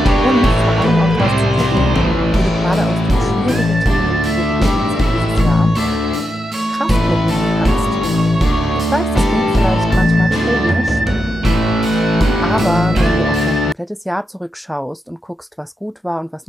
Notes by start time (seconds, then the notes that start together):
0.04 G2 G3 D4 G4, kick, ride
0.08 C#5
0.43 A1 A2 E3 A3, kick, ride
0.82 A1 A2 E3 B4, ride
1.20 C2 C3 G3 C4, high tom
1.24 C5
1.58 snare
1.77 mid tom
1.95 A1 A2 E3 A3, floor tom
2.32 A1 A2 E3 A3, kick, crash
2.73 A3, closed hi-hat
3.10 G1 G2 D3 G3 C#4, kick, closed hi-hat
3.48 A1 A2 E3 A3 A5, closed hi-hat
3.86 D2 D3 A3 D4, kick, closed hi-hat
4.24 A3 E5, closed hi-hat
4.62 G2 A2 G3 D4 G4, kick, snare, closed hi-hat
4.99 A1 A2 E3 A3, kick, closed hi-hat
5.38 A1 A2 E3 C#5, kick, closed hi-hat
5.75 D2 D3 A3 D4 E5, closed hi-hat
6.13 E3, closed hi-hat
6.51 A3 C#5, closed hi-hat
6.89 A1 A2 E3 A3 B4, kick, closed hi-hat
7.27 A3 A4, closed hi-hat
7.65 G1 G2 D3 G3 C#4 C#5, kick, closed hi-hat
8.03 A1 A2 E3 A3, closed hi-hat
8.41 D2 D3 A3 D4, kick, closed hi-hat
8.79 A3, closed hi-hat
9.16 G2 A2 G3 D4 G4 A4, kick, snare, closed hi-hat
9.54 A1 A2 E3 A3, kick, closed hi-hat
9.92 A1 A2 E3 A5, kick, closed hi-hat
10.31 D2 D3 A3 D4, snare
10.69 E3, mid tom
10.88 mid tom
11.07 A3 F#5, floor tom
11.44 A1 A2 E3 A3 E5, kick, closed hi-hat
11.83 A3 F#5, closed hi-hat
12.21 G1 G2 D3 G3 C#4, kick, closed hi-hat
12.58 A1 A2 E3 A3 E5, closed hi-hat
12.96 D2 D3 A3 D4 A5, kick, closed hi-hat
13.34 A3, closed hi-hat